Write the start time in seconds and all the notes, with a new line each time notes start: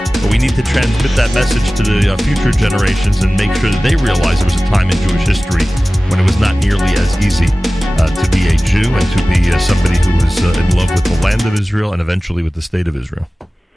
Already playing: F#3 C#4 A4
0.06 kick, cabasa
0.14 F#1, snare, closed hi-hat, cabasa
0.23 cabasa
0.31 G1, kick, closed hi-hat, cabasa
0.40 cabasa
0.48 kick, snare, closed hi-hat, reverse cymbal, cabasa
0.66 C#2, closed hi-hat, cabasa
0.74 snare
0.83 A1, snare, closed hi-hat, cabasa
1.00 F#1, snare, closed hi-hat
1.17 F#1 F#4, kick, closed hi-hat, crash, cabasa
1.25 snare, cabasa
1.34 F#3 C#4 F#4, closed hi-hat
1.42 cabasa
1.51 F#1, snare, closed hi-hat, cabasa
1.59 cabasa
1.68 F#1, closed hi-hat, cabasa
1.76 cabasa
1.85 closed hi-hat, cabasa
2.02 kick, closed hi-hat, cabasa
2.19 snare, closed hi-hat, cabasa
2.27 F1
2.36 F#3 C#4 F#4, snare, closed hi-hat
2.53 E1, kick, closed hi-hat, cabasa
2.62 snare, cabasa
2.70 F#3 C#4 F#4, closed hi-hat
2.79 kick, cabasa
2.87 F#1, snare, closed hi-hat, cabasa
2.96 cabasa
3.04 F#1, kick, closed hi-hat, cabasa
3.13 cabasa
3.21 kick, closed hi-hat, cabasa
3.38 closed hi-hat, cabasa
3.47 F#3 C#4 F#4
3.55 snare, closed hi-hat, cabasa
3.72 snare, closed hi-hat
3.89 F#1, kick, closed hi-hat, cabasa
3.98 snare, cabasa
4.06 F#3 C#4 F#4, closed hi-hat
4.15 cabasa
4.24 F#1, snare, closed hi-hat, cabasa
4.32 cabasa
4.41 F#1, closed hi-hat, cabasa
4.49 cabasa
4.58 closed hi-hat, cabasa
4.75 kick, closed hi-hat, cabasa
4.92 snare, closed hi-hat, cabasa
5.00 F1
5.09 snare, closed hi-hat
5.26 E1, kick, closed hi-hat, cabasa
5.34 snare, cabasa
5.43 closed hi-hat
5.51 kick, cabasa
5.60 F#1, snare, closed hi-hat, cabasa
5.68 cabasa
5.77 F#2, kick, closed hi-hat, cabasa
5.86 cabasa
5.94 kick, closed hi-hat, cabasa
6.11 closed hi-hat, cabasa
6.28 C#2, snare, closed hi-hat, cabasa
6.45 snare, closed hi-hat
6.62 F#1 A4, kick, closed hi-hat, cabasa
6.71 snare, cabasa
6.79 F#3 C#4 F#4, closed hi-hat
6.88 cabasa
6.96 F#1, snare, closed hi-hat, cabasa
7.05 cabasa
7.13 F#1, closed hi-hat, cabasa
7.22 cabasa
7.30 closed hi-hat, cabasa
7.47 kick, closed hi-hat, cabasa
7.64 snare, closed hi-hat, cabasa
7.81 F#3 C#4 F#4, snare, closed hi-hat
7.98 E1, kick, closed hi-hat, cabasa
8.07 snare, cabasa
8.16 F#3 C#4 F#4, closed hi-hat
8.24 kick, cabasa
8.33 F#1, snare, closed hi-hat, cabasa
8.41 cabasa
8.50 F#1, kick, closed hi-hat, cabasa
8.58 cabasa
8.67 kick, closed hi-hat, cabasa
8.84 closed hi-hat, cabasa
8.92 F#3 C#4 F#4
9.01 snare, closed hi-hat, cabasa
9.09 F1
9.18 snare, closed hi-hat
9.35 F#1, kick, closed hi-hat, cabasa
9.43 snare, cabasa
9.52 F#3 C#4 F#4, closed hi-hat
9.60 cabasa
9.69 F#1, snare, closed hi-hat, cabasa
9.78 cabasa
9.86 F#1, closed hi-hat, cabasa
9.95 cabasa
10.03 closed hi-hat, cabasa
10.20 kick, closed hi-hat, cabasa
10.37 snare, closed hi-hat, cabasa
10.45 F1
10.54 snare, closed hi-hat
10.71 E1, kick, closed hi-hat, cabasa
10.80 snare, cabasa
10.88 F#3 C#4 F#4, closed hi-hat
10.97 kick, cabasa
11.05 F#1, snare, closed hi-hat, cabasa
11.14 cabasa
11.22 G1, kick, closed hi-hat, cabasa
11.31 cabasa
11.39 snare, closed hi-hat, cabasa